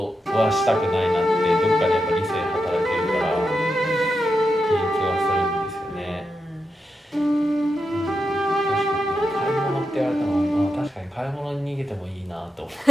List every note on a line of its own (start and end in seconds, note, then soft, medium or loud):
0.26 0.76 G4 medium
0.74 2.30 A4 medium
2.29 2.57 G4 medium
2.55 2.69 A4 medium
2.70 2.86 A4 medium
2.85 3.00 B4 medium
2.98 3.10 A4 medium
3.08 3.22 B4 medium
3.20 3.33 G4 medium
3.31 3.48 A4 medium
3.46 4.12 B4 medium
4.11 4.65 A4 medium
4.63 6.05 G4 medium
7.12 7.78 D4 medium
7.77 8.08 E4 medium
8.07 9.19 G4 medium
9.17 9.33 A4 medium
9.33 9.49 G4 medium
9.48 9.59 A4 medium
9.58 9.71 G4 medium
9.70 9.85 E4 medium
9.84 10.87 D4 medium